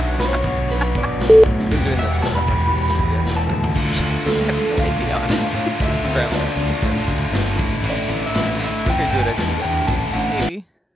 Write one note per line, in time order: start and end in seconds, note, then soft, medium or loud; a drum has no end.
0.00 0.15 B1 loud
0.00 0.41 B2 medium
0.00 0.41 F#3 medium
0.00 0.43 B3 medium
0.00 0.41 D4 medium
0.00 0.41 F#4 medium
0.00 0.16 E5 medium
0.18 0.41 B1 loud
0.18 0.68 C#5 medium
0.18 snare loud
0.18 open hi-hat medium
0.42 0.67 B1 medium
0.42 1.70 B2 medium
0.42 1.70 F#3 medium
0.42 1.69 B3 medium
0.42 1.69 D4 medium
0.42 1.69 F#4 medium
0.42 kick medium
0.69 0.92 B1 medium
0.69 0.95 B4 medium
0.69 open hi-hat medium
0.95 1.18 B2 medium
0.95 1.46 D5 medium
0.95 kick medium
1.19 1.42 B1 medium
1.19 snare loud
1.19 open hi-hat medium
1.46 1.69 A2 medium
1.46 kick medium
1.71 1.94 E1 medium
1.71 2.46 E2 medium
1.71 2.46 B2 medium
1.71 2.46 E3 medium
1.71 2.46 G3 medium
1.71 2.46 B3 loud
1.71 3.74 E4 medium
1.71 2.45 G4 loud
1.71 kick loud
1.71 open hi-hat medium
1.97 2.20 E1 medium
1.97 2.11 E5 loud
2.11 2.22 F#5 medium
2.22 2.46 E1 loud
2.22 2.35 A5 medium
2.22 snare loud
2.22 open hi-hat medium
2.35 3.34 B5 loud
2.47 2.71 E1 loud
2.47 3.75 E2 medium
2.47 3.74 B2 medium
2.47 3.74 E3 medium
2.47 3.74 G3 medium
2.47 3.74 B3 medium
2.47 3.73 G4 medium
2.47 kick medium
2.74 2.97 E1 medium
2.74 open hi-hat medium
2.88 snare soft
2.99 3.22 E2 medium
2.99 kick medium
3.24 3.47 E1 medium
3.24 snare medium
3.36 3.48 A5 medium
3.49 3.73 D2 medium
3.49 3.74 A5 medium
3.49 mid tom medium
3.64 floor tom medium
3.75 3.91 D2 medium
3.75 4.01 D3 medium
3.75 4.02 A3 medium
3.75 4.02 D4 loud
3.75 4.03 F4 loud
3.75 kick loud
3.75 crash loud
3.75 crash medium
4.00 4.16 D2 loud
4.00 4.25 D3 loud
4.00 4.26 A3 medium
4.00 4.26 D4 medium
4.00 4.27 F4 loud
4.26 4.57 D2 loud
4.26 4.51 D3 loud
4.26 4.52 A3 loud
4.26 4.52 D4 loud
4.26 4.52 F4 loud
4.26 4.79 A4 medium
4.26 snare loud
4.26 crash medium
4.52 4.77 D3 medium
4.52 4.78 A3 medium
4.52 4.79 D4 medium
4.52 4.78 F4 medium
4.77 4.93 D2 medium
4.77 5.02 D3 medium
4.77 5.04 A3 medium
4.77 5.04 D4 loud
4.77 5.03 F4 loud
4.77 5.76 F5 loud
4.77 kick loud
4.77 crash medium
5.03 5.18 B1 medium
5.03 5.27 D3 medium
5.03 5.29 A3 medium
5.03 5.29 D4 medium
5.03 5.29 F4 medium
5.29 5.44 A2 loud
5.29 5.53 D3 medium
5.29 5.54 A3 medium
5.29 5.55 D4 loud
5.29 5.54 F4 medium
5.29 snare loud
5.29 crash medium
5.54 5.70 A2 medium
5.54 5.78 D3 medium
5.54 5.79 A3 medium
5.54 5.80 D4 medium
5.54 5.80 F4 loud
5.79 5.95 D2 medium
5.79 6.05 D3 medium
5.79 6.06 A3 loud
5.79 6.07 D4 medium
5.79 6.06 F4 loud
5.79 6.33 E5 loud
5.79 kick loud
5.79 crash medium
6.05 6.21 D2 medium
6.05 6.31 D3 medium
6.05 6.31 A3 medium
6.05 6.31 D4 medium
6.05 6.31 F4 medium
6.30 6.46 D2 medium
6.30 6.56 D3 loud
6.30 6.57 A3 loud
6.30 6.57 D4 loud
6.30 6.57 F4 loud
6.30 snare loud
6.30 crash medium
6.35 7.56 D5 medium
6.46 snare soft
6.56 6.71 D2 medium
6.56 6.81 D3 medium
6.56 6.82 A3 medium
6.56 6.83 D4 loud
6.56 6.82 F4 medium
6.82 6.98 A2 medium
6.82 7.06 D3 medium
6.82 7.07 A3 medium
6.82 7.07 D4 loud
6.82 7.07 F4 loud
6.82 kick loud
6.82 crash medium
7.07 7.24 D2 medium
7.07 7.31 D3 medium
7.07 7.32 A3 medium
7.07 7.33 D4 loud
7.07 7.32 F4 loud
7.07 kick medium
7.32 7.60 G1 medium
7.32 7.56 D3 medium
7.32 7.58 A3 medium
7.32 7.58 D4 medium
7.32 7.57 F4 medium
7.32 snare loud
7.32 crash medium
7.57 7.75 A1 medium
7.57 7.82 A2 loud
7.57 7.82 D3 loud
7.57 7.83 A3 loud
7.57 7.83 D4 loud
7.57 7.83 E4 loud
7.57 kick loud
7.82 7.98 A1 medium
7.82 8.08 A2 medium
7.82 8.08 D3 medium
7.82 8.09 A3 loud
7.82 8.09 D4 loud
7.82 8.10 E4 loud
7.82 crash medium
7.90 8.26 D5 medium
8.08 8.24 A1 loud
8.08 8.34 A2 medium
8.08 8.33 D3 medium
8.08 8.34 A3 medium
8.08 8.35 D4 loud
8.08 8.35 E4 medium
8.26 8.63 E5 loud
8.34 8.66 A1 loud
8.34 8.60 A2 loud
8.34 8.60 D3 loud
8.34 8.61 A3 loud
8.34 8.61 D4 loud
8.34 8.62 E4 loud
8.34 snare loud
8.34 crash medium
8.49 snare soft
8.61 8.84 A2 medium
8.61 8.85 D3 medium
8.61 8.85 A3 medium
8.61 8.86 D4 medium
8.61 8.86 E4 loud
8.61 8.88 E5 medium
8.86 9.02 A1 medium
8.86 9.11 A2 medium
8.86 9.11 D3 medium
8.86 9.12 A3 medium
8.86 9.12 D4 loud
8.86 9.13 E4 medium
8.86 kick loud
8.86 crash medium
8.90 9.10 G5 loud
9.11 9.27 G1 medium
9.11 9.36 A2 medium
9.11 9.36 D3 loud
9.11 9.37 A3 loud
9.11 9.37 D4 medium
9.11 9.39 E4 loud
9.11 9.61 A5 loud
9.37 9.53 E2 medium
9.37 9.61 A2 medium
9.37 9.61 D3 medium
9.37 9.61 A3 loud
9.37 9.62 D4 medium
9.37 9.63 E4 loud
9.37 snare loud
9.37 crash medium
9.62 9.79 E2 medium
9.62 9.86 A2 medium
9.62 9.87 D3 medium
9.62 9.87 A3 loud
9.62 9.88 D4 medium
9.62 9.89 E4 medium
9.62 9.87 G5 medium
9.87 10.03 A1 medium
9.87 10.12 A2 loud
9.87 10.13 D3 medium
9.87 10.13 A3 loud
9.87 10.13 D4 loud
9.87 10.14 E4 loud
9.87 10.11 A5 loud
9.87 kick loud
9.87 crash medium
10.13 10.30 A1 medium
10.13 10.37 A2 medium
10.13 10.38 D3 medium
10.13 10.38 A3 medium
10.13 10.38 D4 medium
10.13 10.40 E4 loud
10.13 10.49 F#5 loud
10.39 10.49 A1 loud
10.39 10.49 A2 medium
10.39 10.49 D3 loud
10.39 10.49 A3 loud
10.39 10.49 D4 loud
10.39 10.49 E4 loud
10.39 snare loud
10.39 crash medium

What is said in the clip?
We've been doing this what 150 episodes, I have no idea, honestly. is around that. we'll get good at it eventually. Maybe.